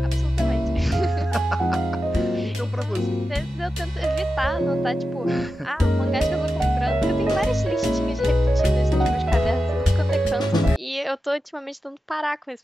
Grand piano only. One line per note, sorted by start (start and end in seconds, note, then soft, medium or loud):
0.00 0.35 E4 medium
0.39 0.90 G3 soft
0.39 0.90 A#3 soft
0.39 0.90 C#4 soft
0.39 0.91 E4 medium
0.39 0.76 E5 medium
0.92 1.57 G#4 medium
0.92 1.30 F5 medium
1.32 1.60 G#5 medium
1.60 2.12 F3 medium
1.60 2.12 G#3 medium
1.60 2.12 C4 soft
1.60 2.12 D#4 medium
1.60 1.74 F#5 medium
1.75 2.00 F5 medium
2.02 2.53 C5 medium
2.02 2.39 D#5 medium
2.14 2.39 F#3 medium
2.14 2.39 A#3 soft
2.14 2.39 C4 soft
2.14 2.39 F4 medium
2.96 3.20 F#3 medium
2.96 3.20 A#3 soft
2.96 3.21 C4 soft
2.96 3.21 F4 medium
4.03 4.45 D#5 medium
4.43 4.53 C#5 medium
4.53 4.58 C5 medium
4.58 5.21 C3 soft
4.58 5.20 F3 soft
4.58 5.21 G#3 soft
4.58 5.21 D#4 medium
4.58 5.24 F4 medium
4.58 5.62 C#5 medium
5.24 5.37 F3 medium
5.24 5.37 G#3 medium
5.24 5.37 C4 medium
5.24 5.38 F4 medium
5.80 6.93 G#3 medium
5.80 6.93 A#3 medium
5.80 6.94 C#4 medium
5.80 6.94 D#4 medium
5.80 6.06 A#4 medium
6.07 6.21 C#5 medium
6.20 6.85 A#4 medium
6.20 6.62 D#5 medium
6.60 6.88 F#5 medium
6.87 7.28 A#4 medium
6.87 7.39 C#5 medium
6.87 7.29 E5 loud
7.01 7.25 G#3 medium
7.01 7.26 A#3 medium
7.01 7.26 C#4 medium
7.01 7.26 E4 medium
7.27 7.69 A#4 medium
7.27 7.65 D#5 medium
7.66 7.83 E4 medium
7.66 8.05 C#5 medium
7.70 8.20 A#4 medium
7.83 8.07 G#3 medium
7.83 8.07 A#3 medium
7.83 8.07 C#4 medium
7.83 8.08 E4 medium
8.19 8.48 B4 medium
8.23 8.87 D#4 medium
8.23 8.63 G#4 medium
8.47 8.62 C#5 medium
8.59 9.03 D#5 medium
8.64 9.27 F#4 medium
8.64 9.27 G#4 medium
8.91 9.03 F#3 medium
8.91 9.03 G#3 medium
8.91 9.03 C#4 medium
8.91 9.04 D#4 medium
9.00 9.27 F#5 medium
9.27 9.71 E5 loud
9.32 9.72 G#4 medium
9.32 9.72 B4 medium
9.69 10.07 D5 medium
9.73 10.13 G#4 medium
9.73 10.22 B4 medium
10.09 10.48 C#5 medium
10.15 10.63 G#4 medium
10.52 10.64 E3 medium
10.52 10.65 G#3 medium
10.52 10.65 B3 medium
10.52 10.65 C#4 medium
10.64 10.76 E5 medium
10.69 10.76 G#4 medium
10.69 10.76 C#5 medium